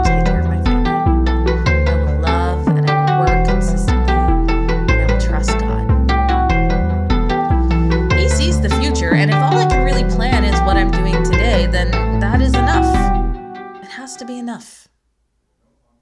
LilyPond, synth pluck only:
\new Staff \with { instrumentName = "Synth pluck" } { \clef bass \time 4/4 \key e \minor \tempo 4 = 149 e8 g8 e8 b8 e8 e'8 e8 fis'8 | d8 a8 d8 c'8 d8 d'8 d8 fis'8 | e8 g8 e8 b8 e8 e'8 e8 fis'8 | a,8 g8 a,8 a8 a,8 c'8 a,8 e'8 |
e8 g8 e8 b8 e8 e'8 e8 fis'8 | d8 a8 d8 c'8 d8 d'8 d8 fis'8 | e8 g8 e8 b8 e8 e'8 e8 fis'8 | a,8 g8 a,8 a8 a,8 c'8 a,8 e'8 |
<g b e' fis'>8 r2. r8 | }